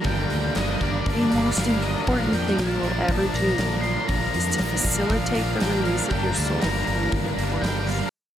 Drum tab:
HH |o-o-o-o-o-o-o-o-|o-o-o-o-o-o-o-o-|o-o-o-o-o-o-o-o-|o-o-o-o-o-o-o-o-|
SD |----o-------o---|---oo------oo---|---oo-------o---|----o-------o---|
BD |o-----o-o-------|o-------o-------|o-----o-o-------|o-------o-------|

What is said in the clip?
here, the most important thing you will ever do is to facilitate the release of your soul through your portals.